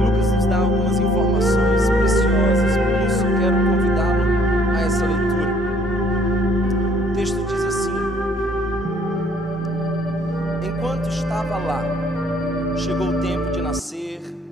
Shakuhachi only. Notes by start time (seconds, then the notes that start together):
1.34 A#4
2.27 C5
3.23 F4
7.45 G4
8.35 G4
8.81 A4
10.28 A#4
10.75 C5
12.15 A#4
12.61 A4